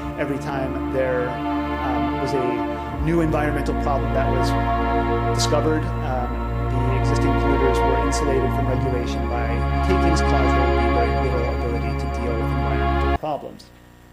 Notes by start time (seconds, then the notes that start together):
Already playing: A5 D#6
0.05 D2 D3 D4 F4 A4
2.96 A#1 A#2 C#4 F4 A#4 A#5
3.68 E6
5.85 A#1 A#2 C#4 F4 A#4
7.18 F6
8.73 C#2 C#3 C#4 F4 G#4 C#5 D7
11.62 C#2 C#3 C#4 F4 G#4